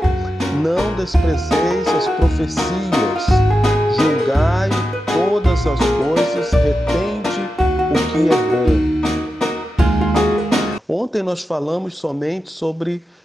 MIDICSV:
0, 0, Header, 1, 6, 480
1, 0, Start_track
1, 0, Key_signature, -6, "minor"
1, 0, Tempo, 359497
1, 61, Time_signature, 3, 2, 24, 8
1, 11580, Tempo, 368324
1, 14326, End_track
2, 0, Start_track
2, 0, Title_t, "Hollow-body jazz guitar"
2, 0, Program_c, 0, 26
2, 28, Note_on_c, 0, 66, 65
2, 964, Note_off_c, 0, 66, 0
2, 1529, Note_on_c, 0, 65, 78
2, 1770, Note_off_c, 0, 65, 0
2, 1786, Note_on_c, 0, 65, 59
2, 2014, Note_off_c, 0, 65, 0
2, 2035, Note_on_c, 0, 68, 78
2, 2273, Note_off_c, 0, 68, 0
2, 2279, Note_on_c, 0, 70, 81
2, 2498, Note_off_c, 0, 70, 0
2, 2503, Note_on_c, 0, 68, 78
2, 2755, Note_on_c, 0, 66, 72
2, 2765, Note_off_c, 0, 68, 0
2, 3003, Note_off_c, 0, 66, 0
2, 3003, Note_on_c, 0, 63, 86
2, 3927, Note_off_c, 0, 63, 0
2, 4214, Note_on_c, 0, 65, 75
2, 4410, Note_off_c, 0, 65, 0
2, 4417, Note_on_c, 0, 66, 104
2, 4666, Note_off_c, 0, 66, 0
2, 4679, Note_on_c, 0, 68, 73
2, 4866, Note_off_c, 0, 68, 0
2, 4882, Note_on_c, 0, 68, 88
2, 5351, Note_on_c, 0, 70, 99
2, 5357, Note_off_c, 0, 68, 0
2, 5389, Note_on_c, 0, 71, 81
2, 5407, Note_off_c, 0, 70, 0
2, 5457, Note_off_c, 0, 71, 0
2, 5477, Note_on_c, 0, 70, 84
2, 5610, Note_off_c, 0, 70, 0
2, 5610, Note_on_c, 0, 68, 75
2, 5848, Note_off_c, 0, 68, 0
2, 5848, Note_on_c, 0, 66, 93
2, 6579, Note_off_c, 0, 66, 0
2, 6584, Note_on_c, 0, 71, 75
2, 6651, Note_off_c, 0, 71, 0
2, 6813, Note_on_c, 0, 68, 81
2, 7173, Note_off_c, 0, 68, 0
2, 7286, Note_on_c, 0, 65, 91
2, 7539, Note_off_c, 0, 65, 0
2, 7555, Note_on_c, 0, 65, 65
2, 7765, Note_off_c, 0, 65, 0
2, 7765, Note_on_c, 0, 68, 98
2, 8032, Note_off_c, 0, 68, 0
2, 8032, Note_on_c, 0, 70, 82
2, 8240, Note_on_c, 0, 74, 93
2, 8245, Note_off_c, 0, 70, 0
2, 8486, Note_on_c, 0, 70, 81
2, 8505, Note_off_c, 0, 74, 0
2, 8712, Note_off_c, 0, 70, 0
2, 8722, Note_on_c, 0, 74, 93
2, 9623, Note_off_c, 0, 74, 0
2, 10128, Note_on_c, 0, 66, 109
2, 10384, Note_off_c, 0, 66, 0
2, 10400, Note_on_c, 0, 66, 76
2, 10603, Note_off_c, 0, 66, 0
2, 10609, Note_on_c, 0, 70, 110
2, 10874, Note_on_c, 0, 63, 74
2, 10887, Note_off_c, 0, 70, 0
2, 11085, Note_off_c, 0, 63, 0
2, 11090, Note_on_c, 0, 66, 99
2, 11332, Note_off_c, 0, 66, 0
2, 11348, Note_on_c, 0, 66, 78
2, 11546, Note_off_c, 0, 66, 0
2, 11546, Note_on_c, 0, 63, 89
2, 12524, Note_off_c, 0, 63, 0
2, 13043, Note_on_c, 0, 65, 91
2, 13306, Note_off_c, 0, 65, 0
2, 13328, Note_on_c, 0, 65, 84
2, 13525, Note_on_c, 0, 68, 106
2, 13532, Note_off_c, 0, 65, 0
2, 13806, Note_off_c, 0, 68, 0
2, 13806, Note_on_c, 0, 70, 98
2, 14032, Note_off_c, 0, 70, 0
2, 14032, Note_on_c, 0, 68, 102
2, 14288, Note_off_c, 0, 68, 0
2, 14326, End_track
3, 0, Start_track
3, 0, Title_t, "Five-string banjo"
3, 0, Program_c, 1, 105
3, 534, Note_on_c, 1, 61, 55
3, 540, Note_on_c, 1, 65, 44
3, 550, Note_on_c, 1, 66, 41
3, 559, Note_on_c, 1, 70, 55
3, 806, Note_off_c, 1, 61, 0
3, 809, Note_off_c, 1, 65, 0
3, 814, Note_off_c, 1, 66, 0
3, 816, Note_off_c, 1, 70, 0
3, 1022, Note_on_c, 1, 62, 55
3, 1033, Note_on_c, 1, 65, 49
3, 1040, Note_on_c, 1, 68, 50
3, 1048, Note_on_c, 1, 70, 61
3, 1300, Note_off_c, 1, 62, 0
3, 1305, Note_off_c, 1, 65, 0
3, 1309, Note_off_c, 1, 68, 0
3, 1311, Note_off_c, 1, 70, 0
3, 2012, Note_on_c, 1, 63, 61
3, 2020, Note_on_c, 1, 65, 54
3, 2030, Note_on_c, 1, 66, 54
3, 2036, Note_on_c, 1, 70, 62
3, 2275, Note_off_c, 1, 63, 0
3, 2279, Note_off_c, 1, 65, 0
3, 2284, Note_off_c, 1, 66, 0
3, 2285, Note_off_c, 1, 70, 0
3, 2487, Note_on_c, 1, 63, 65
3, 2493, Note_on_c, 1, 65, 53
3, 2501, Note_on_c, 1, 66, 52
3, 2515, Note_on_c, 1, 70, 61
3, 2749, Note_off_c, 1, 63, 0
3, 2752, Note_off_c, 1, 65, 0
3, 2756, Note_off_c, 1, 66, 0
3, 2763, Note_off_c, 1, 70, 0
3, 3428, Note_on_c, 1, 63, 57
3, 3441, Note_on_c, 1, 65, 60
3, 3448, Note_on_c, 1, 66, 53
3, 3455, Note_on_c, 1, 70, 64
3, 3691, Note_off_c, 1, 63, 0
3, 3697, Note_off_c, 1, 65, 0
3, 3701, Note_off_c, 1, 66, 0
3, 3703, Note_off_c, 1, 70, 0
3, 3897, Note_on_c, 1, 63, 79
3, 3907, Note_on_c, 1, 65, 68
3, 3914, Note_on_c, 1, 66, 68
3, 3926, Note_on_c, 1, 70, 76
3, 4162, Note_off_c, 1, 63, 0
3, 4166, Note_off_c, 1, 65, 0
3, 4170, Note_off_c, 1, 66, 0
3, 4176, Note_off_c, 1, 70, 0
3, 4855, Note_on_c, 1, 59, 62
3, 4861, Note_on_c, 1, 63, 57
3, 4868, Note_on_c, 1, 66, 53
3, 4879, Note_on_c, 1, 68, 63
3, 5115, Note_off_c, 1, 59, 0
3, 5118, Note_off_c, 1, 63, 0
3, 5120, Note_off_c, 1, 66, 0
3, 5126, Note_off_c, 1, 68, 0
3, 5315, Note_on_c, 1, 59, 61
3, 5324, Note_on_c, 1, 63, 60
3, 5334, Note_on_c, 1, 66, 63
3, 5341, Note_on_c, 1, 68, 65
3, 5584, Note_off_c, 1, 59, 0
3, 5588, Note_off_c, 1, 63, 0
3, 5593, Note_off_c, 1, 66, 0
3, 5597, Note_off_c, 1, 68, 0
3, 6283, Note_on_c, 1, 59, 59
3, 6292, Note_on_c, 1, 63, 51
3, 6293, Note_on_c, 1, 66, 55
3, 6302, Note_on_c, 1, 68, 69
3, 6552, Note_off_c, 1, 59, 0
3, 6554, Note_off_c, 1, 63, 0
3, 6556, Note_off_c, 1, 66, 0
3, 6561, Note_off_c, 1, 68, 0
3, 6770, Note_on_c, 1, 59, 51
3, 6776, Note_on_c, 1, 63, 49
3, 6781, Note_on_c, 1, 66, 57
3, 6792, Note_on_c, 1, 68, 69
3, 7041, Note_off_c, 1, 63, 0
3, 7043, Note_off_c, 1, 59, 0
3, 7047, Note_off_c, 1, 66, 0
3, 7052, Note_off_c, 1, 68, 0
3, 7735, Note_on_c, 1, 58, 57
3, 7752, Note_on_c, 1, 62, 53
3, 7752, Note_on_c, 1, 65, 58
3, 7760, Note_on_c, 1, 70, 66
3, 8005, Note_off_c, 1, 58, 0
3, 8013, Note_off_c, 1, 62, 0
3, 8014, Note_off_c, 1, 65, 0
3, 8018, Note_off_c, 1, 70, 0
3, 8226, Note_on_c, 1, 58, 64
3, 8232, Note_on_c, 1, 62, 51
3, 8241, Note_on_c, 1, 65, 55
3, 8250, Note_on_c, 1, 70, 69
3, 8491, Note_off_c, 1, 58, 0
3, 8493, Note_off_c, 1, 62, 0
3, 8498, Note_off_c, 1, 65, 0
3, 8502, Note_off_c, 1, 70, 0
3, 9172, Note_on_c, 1, 58, 67
3, 9184, Note_on_c, 1, 62, 57
3, 9198, Note_on_c, 1, 65, 56
3, 9204, Note_on_c, 1, 70, 66
3, 9444, Note_off_c, 1, 58, 0
3, 9450, Note_off_c, 1, 62, 0
3, 9457, Note_off_c, 1, 65, 0
3, 9459, Note_off_c, 1, 70, 0
3, 9672, Note_on_c, 1, 58, 71
3, 9678, Note_on_c, 1, 62, 67
3, 9683, Note_on_c, 1, 65, 67
3, 9692, Note_on_c, 1, 70, 86
3, 9934, Note_off_c, 1, 58, 0
3, 9937, Note_off_c, 1, 62, 0
3, 9940, Note_off_c, 1, 65, 0
3, 9941, Note_off_c, 1, 70, 0
3, 10612, Note_on_c, 1, 58, 63
3, 10620, Note_on_c, 1, 63, 60
3, 10627, Note_on_c, 1, 66, 62
3, 10635, Note_on_c, 1, 70, 74
3, 10880, Note_off_c, 1, 58, 0
3, 10884, Note_off_c, 1, 63, 0
3, 10888, Note_off_c, 1, 66, 0
3, 10892, Note_off_c, 1, 70, 0
3, 11084, Note_on_c, 1, 58, 63
3, 11094, Note_on_c, 1, 63, 52
3, 11104, Note_on_c, 1, 66, 66
3, 11113, Note_on_c, 1, 70, 67
3, 11355, Note_off_c, 1, 58, 0
3, 11360, Note_off_c, 1, 63, 0
3, 11365, Note_off_c, 1, 66, 0
3, 11369, Note_off_c, 1, 70, 0
3, 12045, Note_on_c, 1, 58, 60
3, 12051, Note_on_c, 1, 63, 53
3, 12063, Note_on_c, 1, 66, 51
3, 12068, Note_on_c, 1, 70, 57
3, 12315, Note_off_c, 1, 58, 0
3, 12319, Note_off_c, 1, 63, 0
3, 12325, Note_off_c, 1, 66, 0
3, 12326, Note_off_c, 1, 70, 0
3, 12537, Note_on_c, 1, 58, 66
3, 12545, Note_on_c, 1, 63, 56
3, 12547, Note_on_c, 1, 66, 64
3, 12554, Note_on_c, 1, 70, 69
3, 12807, Note_off_c, 1, 58, 0
3, 12808, Note_off_c, 1, 63, 0
3, 12811, Note_off_c, 1, 66, 0
3, 12814, Note_off_c, 1, 70, 0
3, 13497, Note_on_c, 1, 58, 61
3, 13504, Note_on_c, 1, 63, 63
3, 13513, Note_on_c, 1, 65, 58
3, 13525, Note_on_c, 1, 66, 67
3, 13765, Note_off_c, 1, 58, 0
3, 13768, Note_off_c, 1, 63, 0
3, 13773, Note_off_c, 1, 65, 0
3, 13779, Note_off_c, 1, 66, 0
3, 13979, Note_on_c, 1, 58, 66
3, 13985, Note_on_c, 1, 63, 63
3, 13996, Note_on_c, 1, 65, 65
3, 14004, Note_on_c, 1, 66, 76
3, 14242, Note_off_c, 1, 58, 0
3, 14243, Note_off_c, 1, 63, 0
3, 14250, Note_off_c, 1, 65, 0
3, 14253, Note_off_c, 1, 66, 0
3, 14326, End_track
4, 0, Start_track
4, 0, Title_t, "Hollow-body jazz guitar"
4, 0, Program_c, 2, 26
4, 13036, Note_on_c, 2, 56, 86
4, 14326, Note_off_c, 2, 56, 0
4, 14326, End_track
5, 0, Start_track
5, 0, Title_t, "Upright bass"
5, 0, Program_c, 3, 32
5, 54, Note_on_c, 3, 42, 91
5, 689, Note_off_c, 3, 42, 0
5, 1037, Note_on_c, 3, 34, 68
5, 1356, Note_off_c, 3, 34, 0
5, 1524, Note_on_c, 3, 39, 81
5, 2151, Note_off_c, 3, 39, 0
5, 2962, Note_on_c, 3, 39, 97
5, 3576, Note_off_c, 3, 39, 0
5, 4383, Note_on_c, 3, 32, 93
5, 4999, Note_off_c, 3, 32, 0
5, 5805, Note_on_c, 3, 32, 91
5, 6435, Note_off_c, 3, 32, 0
5, 7265, Note_on_c, 3, 34, 83
5, 7892, Note_off_c, 3, 34, 0
5, 8713, Note_on_c, 3, 34, 89
5, 9336, Note_off_c, 3, 34, 0
5, 10153, Note_on_c, 3, 39, 93
5, 10771, Note_off_c, 3, 39, 0
5, 11583, Note_on_c, 3, 39, 101
5, 12206, Note_off_c, 3, 39, 0
5, 13030, Note_on_c, 3, 39, 99
5, 13651, Note_off_c, 3, 39, 0
5, 14326, End_track
6, 0, Start_track
6, 0, Title_t, "Drums"
6, 49, Note_on_c, 9, 51, 41
6, 56, Note_on_c, 9, 36, 71
6, 183, Note_off_c, 9, 51, 0
6, 189, Note_off_c, 9, 36, 0
6, 534, Note_on_c, 9, 38, 51
6, 534, Note_on_c, 9, 51, 35
6, 667, Note_off_c, 9, 38, 0
6, 667, Note_off_c, 9, 51, 0
6, 1035, Note_on_c, 9, 38, 45
6, 1035, Note_on_c, 9, 51, 34
6, 1169, Note_off_c, 9, 38, 0
6, 1169, Note_off_c, 9, 51, 0
6, 1525, Note_on_c, 9, 36, 78
6, 1531, Note_on_c, 9, 51, 46
6, 1659, Note_off_c, 9, 36, 0
6, 1665, Note_off_c, 9, 51, 0
6, 2014, Note_on_c, 9, 38, 57
6, 2014, Note_on_c, 9, 51, 39
6, 2147, Note_off_c, 9, 38, 0
6, 2147, Note_off_c, 9, 51, 0
6, 2490, Note_on_c, 9, 38, 52
6, 2490, Note_on_c, 9, 51, 39
6, 2624, Note_off_c, 9, 38, 0
6, 2624, Note_off_c, 9, 51, 0
6, 2750, Note_on_c, 9, 51, 41
6, 2884, Note_off_c, 9, 51, 0
6, 2954, Note_on_c, 9, 51, 44
6, 2963, Note_on_c, 9, 36, 82
6, 3087, Note_off_c, 9, 51, 0
6, 3096, Note_off_c, 9, 36, 0
6, 3432, Note_on_c, 9, 38, 63
6, 3432, Note_on_c, 9, 51, 43
6, 3565, Note_off_c, 9, 38, 0
6, 3565, Note_off_c, 9, 51, 0
6, 3906, Note_on_c, 9, 38, 58
6, 3906, Note_on_c, 9, 51, 46
6, 4039, Note_off_c, 9, 38, 0
6, 4039, Note_off_c, 9, 51, 0
6, 4378, Note_on_c, 9, 51, 52
6, 4382, Note_on_c, 9, 36, 86
6, 4512, Note_off_c, 9, 51, 0
6, 4516, Note_off_c, 9, 36, 0
6, 4853, Note_on_c, 9, 38, 55
6, 4853, Note_on_c, 9, 51, 43
6, 4986, Note_off_c, 9, 38, 0
6, 4986, Note_off_c, 9, 51, 0
6, 5322, Note_on_c, 9, 38, 52
6, 5322, Note_on_c, 9, 51, 42
6, 5456, Note_off_c, 9, 38, 0
6, 5456, Note_off_c, 9, 51, 0
6, 5586, Note_on_c, 9, 51, 41
6, 5719, Note_off_c, 9, 51, 0
6, 5799, Note_on_c, 9, 51, 48
6, 5809, Note_on_c, 9, 36, 81
6, 5933, Note_off_c, 9, 51, 0
6, 5943, Note_off_c, 9, 36, 0
6, 6289, Note_on_c, 9, 38, 54
6, 6289, Note_on_c, 9, 51, 40
6, 6423, Note_off_c, 9, 38, 0
6, 6423, Note_off_c, 9, 51, 0
6, 6779, Note_on_c, 9, 38, 53
6, 6779, Note_on_c, 9, 51, 39
6, 6913, Note_off_c, 9, 38, 0
6, 6913, Note_off_c, 9, 51, 0
6, 7267, Note_on_c, 9, 51, 45
6, 7268, Note_on_c, 9, 36, 87
6, 7401, Note_off_c, 9, 36, 0
6, 7401, Note_off_c, 9, 51, 0
6, 7749, Note_on_c, 9, 38, 52
6, 7749, Note_on_c, 9, 51, 43
6, 7883, Note_off_c, 9, 38, 0
6, 7883, Note_off_c, 9, 51, 0
6, 8226, Note_on_c, 9, 38, 56
6, 8226, Note_on_c, 9, 51, 45
6, 8360, Note_off_c, 9, 38, 0
6, 8360, Note_off_c, 9, 51, 0
6, 8492, Note_on_c, 9, 51, 42
6, 8625, Note_off_c, 9, 51, 0
6, 8710, Note_on_c, 9, 51, 47
6, 8712, Note_on_c, 9, 36, 87
6, 8843, Note_off_c, 9, 51, 0
6, 8846, Note_off_c, 9, 36, 0
6, 9189, Note_on_c, 9, 38, 49
6, 9189, Note_on_c, 9, 51, 35
6, 9322, Note_off_c, 9, 38, 0
6, 9322, Note_off_c, 9, 51, 0
6, 9671, Note_on_c, 9, 38, 54
6, 9671, Note_on_c, 9, 51, 39
6, 9804, Note_off_c, 9, 38, 0
6, 9804, Note_off_c, 9, 51, 0
6, 10150, Note_on_c, 9, 36, 74
6, 10150, Note_on_c, 9, 51, 47
6, 10283, Note_off_c, 9, 36, 0
6, 10284, Note_off_c, 9, 51, 0
6, 10626, Note_on_c, 9, 38, 52
6, 10626, Note_on_c, 9, 51, 38
6, 10759, Note_off_c, 9, 38, 0
6, 10759, Note_off_c, 9, 51, 0
6, 11099, Note_on_c, 9, 38, 60
6, 11099, Note_on_c, 9, 51, 43
6, 11233, Note_off_c, 9, 38, 0
6, 11233, Note_off_c, 9, 51, 0
6, 11365, Note_on_c, 9, 51, 43
6, 11499, Note_off_c, 9, 51, 0
6, 11581, Note_on_c, 9, 36, 85
6, 11583, Note_on_c, 9, 51, 47
6, 11712, Note_off_c, 9, 36, 0
6, 11713, Note_off_c, 9, 51, 0
6, 12068, Note_on_c, 9, 38, 54
6, 12068, Note_on_c, 9, 51, 42
6, 12198, Note_off_c, 9, 38, 0
6, 12198, Note_off_c, 9, 51, 0
6, 12540, Note_on_c, 9, 38, 53
6, 12540, Note_on_c, 9, 51, 43
6, 12670, Note_off_c, 9, 38, 0
6, 12670, Note_off_c, 9, 51, 0
6, 13030, Note_on_c, 9, 36, 96
6, 13033, Note_on_c, 9, 51, 50
6, 13160, Note_off_c, 9, 36, 0
6, 13163, Note_off_c, 9, 51, 0
6, 13513, Note_on_c, 9, 38, 64
6, 13513, Note_on_c, 9, 51, 47
6, 13643, Note_off_c, 9, 38, 0
6, 13643, Note_off_c, 9, 51, 0
6, 13985, Note_on_c, 9, 38, 67
6, 13985, Note_on_c, 9, 51, 39
6, 14115, Note_off_c, 9, 38, 0
6, 14115, Note_off_c, 9, 51, 0
6, 14247, Note_on_c, 9, 51, 41
6, 14326, Note_off_c, 9, 51, 0
6, 14326, End_track
0, 0, End_of_file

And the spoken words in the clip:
Não desprezeis as profecias, julgai todas as coisas, retende o que é bom Ontem nós falamos somente sobre